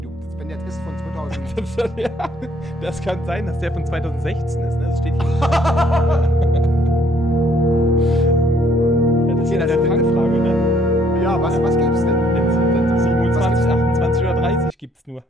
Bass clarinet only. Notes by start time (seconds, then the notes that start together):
0.03 F#3
1.86 D#3
3.64 D3
4.84 D#3
6.01 D3
7.21 D#3
9.56 F#3
11.33 D#3
11.94 F3
14.31 D#3